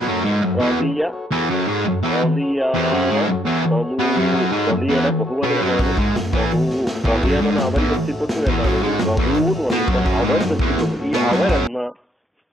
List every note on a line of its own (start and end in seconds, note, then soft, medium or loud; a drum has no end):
0.07 0.24 F#2 medium
0.07 0.25 F#3 medium
0.07 0.20 F#4 loud
0.07 0.21 A4 loud
0.07 0.20 C#5 loud
0.24 0.42 G#2 medium
0.24 0.42 G#3 loud
0.24 0.38 F#4 medium
0.24 0.38 A4 medium
0.24 0.39 B4 loud
0.43 0.57 F#2 medium
0.43 0.55 F#4 medium
0.43 0.55 A4 medium
0.43 0.56 E5 loud
0.60 0.77 E2 medium
0.60 0.78 E3 medium
0.60 0.73 F#4 medium
0.60 0.74 A4 medium
0.60 0.74 B4 medium
0.76 0.90 F#4 medium
0.76 0.91 A4 medium
0.76 0.92 C#5 loud
0.97 1.09 F#4 medium
0.97 1.10 A4 medium
0.97 1.10 B4 loud
1.12 1.26 F#4 medium
1.12 1.26 A4 medium
1.12 1.26 C#5 loud
1.31 1.49 E2 medium
1.31 1.49 E3 medium
1.31 1.45 F#4 medium
1.31 1.46 A4 medium
1.31 1.45 E5 medium
1.50 1.67 F#2 medium
1.50 1.67 F#3 medium
1.50 1.64 F#4 loud
1.50 1.64 A4 medium
1.50 1.64 C#5 loud
1.68 1.85 G#2 medium
1.68 1.85 G#3 medium
1.68 1.82 F#4 medium
1.68 1.82 A4 medium
1.68 1.81 C#5 medium
1.85 2.00 F#2 medium
1.85 1.99 F#4 loud
1.85 2.00 A4 loud
1.85 2.00 C#5 loud
2.03 2.20 E2 medium
2.03 2.21 E3 loud
2.03 2.17 F#4 medium
2.03 2.17 A4 medium
2.03 2.17 C#5 loud
2.23 2.35 F#4 medium
2.23 2.36 A4 medium
2.23 2.36 B4 loud
2.40 2.52 F#4 medium
2.40 2.53 A4 medium
2.40 2.54 C#5 loud
2.60 2.71 F#4 loud
2.60 2.71 A4 medium
2.60 2.72 C#5 loud
2.74 2.92 E2 medium
2.74 2.92 E3 medium
2.74 2.88 F#4 medium
2.74 2.87 A4 medium
2.74 2.88 C#5 medium
2.89 3.10 F#2 medium
2.89 3.04 F#4 loud
2.89 3.04 A4 loud
2.89 3.04 C#5 loud
2.94 3.11 F#3 medium
3.11 3.28 G#2 medium
3.11 3.28 G#3 loud
3.11 3.23 F#4 medium
3.11 3.24 A4 medium
3.11 3.24 C#5 loud
3.28 3.42 F#2 medium
3.28 3.42 F#4 loud
3.28 3.42 A4 medium
3.28 3.42 C#5 loud
3.44 3.63 E2 medium
3.44 3.64 E3 medium
3.44 3.58 F#4 medium
3.44 3.58 A4 medium
3.44 3.58 C#5 loud
3.63 3.76 F#4 medium
3.63 3.77 A4 medium
3.63 3.77 C#5 loud
3.82 3.95 F#4 medium
3.82 3.95 A4 medium
3.82 3.95 C#5 medium
3.99 4.17 B2 medium
3.99 4.17 B3 medium
3.99 4.14 F#4 loud
3.99 4.14 A4 medium
3.99 4.14 C#5 loud
4.16 4.33 F#2 medium
4.16 4.34 F#3 loud
4.16 4.31 F#4 medium
4.16 4.31 B4 medium
4.20 4.32 A4 medium
4.34 4.52 F#2 medium
4.34 4.52 F#3 medium
4.34 4.47 F#4 loud
4.34 4.48 A4 loud
4.34 4.49 C#5 loud
4.52 4.70 G#2 medium
4.52 4.70 G#3 medium
4.52 4.66 F#4 medium
4.52 4.66 A4 medium
4.52 4.67 C#5 medium
4.69 4.85 F#2 medium
4.69 4.83 F#4 medium
4.69 4.84 A4 medium
4.69 4.84 E5 loud
4.89 5.06 E2 medium
4.89 5.07 E3 loud
4.89 5.02 F#4 medium
4.89 5.03 A4 medium
4.89 5.04 E5 medium
5.11 5.22 F#4 medium
5.11 5.22 A4 medium
5.11 5.22 C#5 medium
5.25 5.38 F#4 medium
5.25 5.38 A4 medium
5.25 5.39 C#5 loud
5.43 5.60 B2 medium
5.43 5.61 B3 medium
5.43 5.57 F#4 loud
5.43 5.57 A4 medium
5.43 5.57 C#5 loud
5.61 5.78 F#2 loud
5.61 5.79 F#3 medium
5.61 5.75 F#4 medium
5.61 5.74 A4 medium
5.61 5.75 C#5 medium
5.77 5.96 F#2 medium
5.77 5.97 F#3 loud
5.77 5.91 F#4 loud
5.77 5.92 A4 loud
5.77 5.92 B4 loud
5.77 kick loud
5.77 open hi-hat medium
5.95 6.14 G#2 medium
5.95 6.15 G#3 loud
5.95 6.09 F#4 medium
5.95 6.09 A4 medium
5.95 6.09 E5 loud
5.95 kick loud
6.12 6.29 F#2 medium
6.12 6.26 F#4 loud
6.12 6.27 A4 loud
6.12 6.27 E5 loud
6.16 snare loud
6.16 open hi-hat medium
6.30 6.50 E2 medium
6.30 6.44 F#4 medium
6.30 6.45 A4 medium
6.30 6.45 C#5 medium
6.30 kick loud
6.34 6.51 E3 medium
6.49 6.62 F#4 medium
6.49 6.63 A4 medium
6.49 6.63 C#5 loud
6.49 open hi-hat medium
6.66 6.80 F#4 medium
6.66 6.81 A4 medium
6.66 6.81 C#5 medium
6.66 snare soft
6.87 7.00 F#4 medium
6.87 7.00 A4 medium
6.87 7.00 E5 loud
6.87 snare loud
6.87 open hi-hat medium
7.04 7.21 E2 loud
7.04 7.22 E3 medium
7.04 7.19 A4 medium
7.04 kick loud
7.09 7.19 F#4 medium
7.09 7.19 C#5 medium
7.22 7.40 F#2 medium
7.22 7.41 F#3 medium
7.22 7.34 F#4 loud
7.22 7.35 A4 loud
7.22 7.36 E5 loud
7.22 kick loud
7.22 open hi-hat medium
7.36 7.51 F#4 medium
7.36 7.51 A4 medium
7.36 7.52 C#5 medium
7.41 7.57 G#2 medium
7.41 7.58 G#3 loud
7.56 7.72 F#2 medium
7.56 7.70 F#4 loud
7.56 7.70 A4 loud
7.56 7.70 E5 loud
7.56 snare loud
7.56 open hi-hat medium
7.75 7.93 E2 medium
7.75 7.94 E3 loud
7.75 7.88 F#4 medium
7.75 7.89 A4 medium
7.75 7.89 C#5 medium
7.75 kick loud
7.91 8.05 F#4 medium
7.91 8.05 A4 medium
7.91 8.05 C#5 loud
7.91 open hi-hat medium
8.09 8.24 F#4 medium
8.09 8.23 A4 medium
8.09 8.25 E5 loud
8.29 8.42 F#4 loud
8.29 8.42 A4 loud
8.29 8.42 E5 loud
8.29 snare loud
8.29 open hi-hat medium
8.47 8.65 E2 medium
8.47 8.65 E3 loud
8.47 8.60 F#4 medium
8.47 8.61 A4 medium
8.47 8.61 C#5 medium
8.47 kick loud
8.64 8.82 F#2 loud
8.64 8.83 F#3 medium
8.64 8.79 F#4 loud
8.64 8.79 A4 loud
8.64 kick loud
8.64 open hi-hat medium
8.69 8.80 E5 loud
8.83 9.00 G#2 medium
8.83 9.01 G#3 loud
8.83 8.96 F#4 medium
8.83 8.96 A4 medium
8.83 8.96 C#5 loud
8.99 9.15 F#2 medium
8.99 9.14 F#4 loud
8.99 9.14 A4 medium
8.99 9.14 C#5 loud
8.99 snare loud
8.99 open hi-hat medium
9.16 9.36 E2 medium
9.16 9.36 E3 loud
9.16 9.30 F#4 medium
9.16 9.30 A4 medium
9.16 9.30 C#5 medium
9.16 kick loud
9.34 9.48 F#4 medium
9.34 9.48 A4 medium
9.34 9.48 C#5 loud
9.34 open hi-hat medium
9.54 9.67 F#4 medium
9.54 9.67 A4 medium
9.54 9.68 E5 loud
9.70 9.89 B2 loud
9.70 9.90 B3 medium
9.70 9.85 F#4 loud
9.70 9.86 A4 medium
9.70 snare loud
9.70 open hi-hat medium
9.74 9.86 B4 loud
9.88 10.04 F#2 medium
9.88 10.05 F#3 loud
9.88 10.02 F#4 medium
9.88 10.02 A4 medium
9.88 10.02 C#5 medium
9.88 kick loud
10.05 10.23 F#2 loud
10.05 10.24 F#3 medium
10.05 10.20 F#4 loud
10.05 10.21 A4 loud
10.05 10.21 C#5 loud
10.05 kick medium
10.05 open hi-hat medium
10.23 10.41 G#2 medium
10.23 10.43 G#3 loud
10.23 10.38 F#4 medium
10.23 10.39 A4 medium
10.23 10.39 C#5 loud
10.41 10.57 F#2 medium
10.41 10.56 F#4 loud
10.41 snare loud
10.41 open hi-hat medium
10.46 10.57 A4 loud
10.46 10.58 C#5 loud
10.59 10.78 E2 medium
10.59 10.79 E3 medium
10.59 10.75 F#4 medium
10.59 10.75 A4 medium
10.59 kick loud
10.64 10.76 B4 loud
10.78 10.92 F#4 medium
10.78 10.92 A4 medium
10.78 10.92 C#5 loud
10.78 snare medium
10.99 11.11 F#4 medium
10.99 11.11 A4 medium
10.99 11.12 C#5 loud
11.13 11.32 B2 medium
11.13 11.32 B3 medium
11.13 11.27 F#4 medium
11.13 11.27 A4 medium
11.13 11.28 C#5 loud
11.13 snare medium
11.31 11.47 F#2 medium
11.31 11.49 F#3 medium
11.31 11.46 F#4 medium
11.31 11.46 A4 medium
11.31 snare medium
11.35 11.47 B4 medium
11.49 11.66 F#2 medium
11.49 11.67 F#3 loud
11.49 11.64 F#4 loud
11.49 11.64 A4 loud
11.49 kick loud
11.49 crash loud
11.49 crash medium
11.53 11.65 C#5 loud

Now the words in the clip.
റലിയ റലിയ റലു റലിയുടെ ബഹുവചനമാണ് റലു റലിയ എന്ന് പറഞ്ഞാൽ അവൻ തൃപ്തിപ്പെട്ടു എന്നാണെങ്കിൽ റലു എന്ന് പറയുമ്പോൾ അവർ തൃപ്തിപ്പെട്ടു. ഈ അവരെന്ന